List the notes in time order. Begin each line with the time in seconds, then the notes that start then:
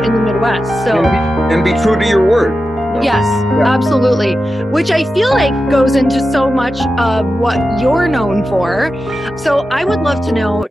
Already playing: C2 D#4 A#4 G5 G#5
0.34 G#4
0.69 G5
1.04 D#2 G5
1.37 D#4 A#4
1.72 F5
2.06 A#4
2.41 G#4
2.77 F5
3.12 G#2 A#5
3.50 C4 C5
3.86 D#5
4.24 C5
4.59 A#4
4.94 D#5
5.31 C#2 G#5
5.67 C#4 C5
6.05 F5
6.43 C5
6.80 F2 G#5
7.17 A#4
7.55 C2 F5
7.93 D#4 A#4
8.30 D#5
8.68 A#4
9.07 G#4 D#6 A#6
9.12 D7
9.48 D#5
9.87 F2 D#5
10.27 D#4 A4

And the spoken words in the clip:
in the Midwest. So and be, and be true to your word. You know? Yes, yeah. absolutely. Which I feel like goes into so much of what you're known for. So I would love to know